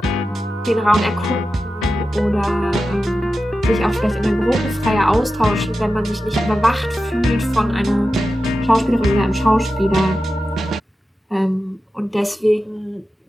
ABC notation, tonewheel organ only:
X:1
M:12/8
L:1/8
Q:3/8=67
K:Cm
V:1 name="Tonewheel organ"
[FA=B]12 | [EBd]12 | [E=E=B] [D_E_B]8- [DEB]3 |]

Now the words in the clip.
den Raum erkunden oder ähm, sich auch vielleicht in der Gruppe freier austauschen, wenn man sich nicht überwacht fühlt von einer Schauspielerin oder einem Schauspieler. Ähm, und deswegen,